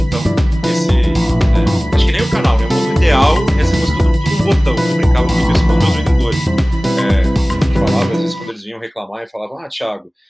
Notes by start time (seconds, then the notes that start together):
Already playing: B5
0.00 D3
0.12 E3, open hi-hat, low conga
0.25 G2 B2 F3 D4 E4 D5, closed hi-hat, high conga, shaker
0.37 D3, kick, snare, closed hi-hat, shaker
0.52 E3, closed hi-hat, shaker
0.63 B2 F3 D4 E4 B4, open hi-hat
0.77 D3, closed hi-hat, shaker
0.89 B1 B2, kick, closed hi-hat, high conga, shaker
1.03 D2 D3 F3 D4 E4 B4, closed hi-hat, shaker
1.15 A1 E3, open hi-hat
1.29 A1 B2, closed hi-hat, shaker
1.41 D3, kick, snare, closed hi-hat, shaker
1.55 E3 F3 D4 E4 B4, closed hi-hat, shaker
1.66 G2 B2, open hi-hat, high conga
1.81 D2 D3, closed hi-hat, shaker
1.92 G2 C3 G3 C4 F4 A4, kick, closed hi-hat, shaker
2.07 D3, closed hi-hat, shaker
2.19 F3, open hi-hat, low conga
2.32 C3 G3 C4 F4 B4, closed hi-hat, high conga, shaker
2.44 D3, kick, snare, closed hi-hat, shaker
2.59 F3, closed hi-hat, shaker
2.70 C3 G3 C4 F4 A4, open hi-hat
2.84 D3, closed hi-hat, shaker
2.96 G2 C3, kick, closed hi-hat, high conga, shaker
3.10 D3 G3 C4 F4 A4, closed hi-hat, shaker
3.22 G2 F3, kick, open hi-hat
3.36 C3, muted slap bass stroke, closed hi-hat, high woodblock, shaker
3.48 G2 D3, kick, snare, closed hi-hat, shaker
3.62 F2 F3 D4 E4 B4, closed hi-hat, shaker
3.73 D2 B2, open hi-hat, high conga
3.87 D2 D3, closed hi-hat, shaker
3.99 D2 F3 D4 E4 B4, kick, closed hi-hat, shaker
4.14 D3, closed hi-hat, shaker
4.26 E3, open hi-hat, low conga
4.39 G2 B2 F3 D4 E4 D5, closed hi-hat, high conga, shaker
4.51 D3, kick, snare, closed hi-hat, shaker
4.65 E3, closed hi-hat, shaker
4.77 B2 F3 D4 E4 B4, open hi-hat
4.91 D3, closed hi-hat, shaker
5.03 B1 B2, kick, closed hi-hat, high conga, shaker
5.17 D2 D3 F3 D4 E4 B4, closed hi-hat, shaker
5.29 A1 E3, open hi-hat
5.43 A1 B2, closed hi-hat, shaker
5.55 D3, kick, snare, closed hi-hat, shaker
5.69 E3 F3 D4 E4 B4, closed hi-hat, shaker
5.80 G2 B2, open hi-hat, high conga
5.94 D2 D3, closed hi-hat, shaker
6.06 C2 B2 G3 C4 E4 B4, kick, closed hi-hat, shaker
6.21 C3, closed hi-hat, shaker
6.32 E3, open hi-hat, low conga
6.46 E2 B2 G3 C4 E4 C5, closed hi-hat, high conga, shaker
6.58 C3, kick, snare, closed hi-hat, shaker
6.72 E3, closed hi-hat, shaker
6.84 B2 G3 C4 E4 B4, open hi-hat
6.98 C3, closed hi-hat, high woodblock, shaker
7.09 B2, kick, closed hi-hat, high conga, shaker
7.24 C3 G3 C4 E4 B4, closed hi-hat, shaker
7.36 C2 E3, kick, open hi-hat
7.50 E2 B2, snare, closed hi-hat, high woodblock, shaker
7.61 C3, kick, snare, closed hi-hat, high tom, shaker
7.75 G2 E3 G3 C4 E4 B4, closed hi-hat, high tom, shaker
7.87 B2, snare, open hi-hat, high conga
8.02 C3, snare, closed hi-hat, shaker
8.13 F3 D4 E4 B4 B5, cabasa
8.28 cabasa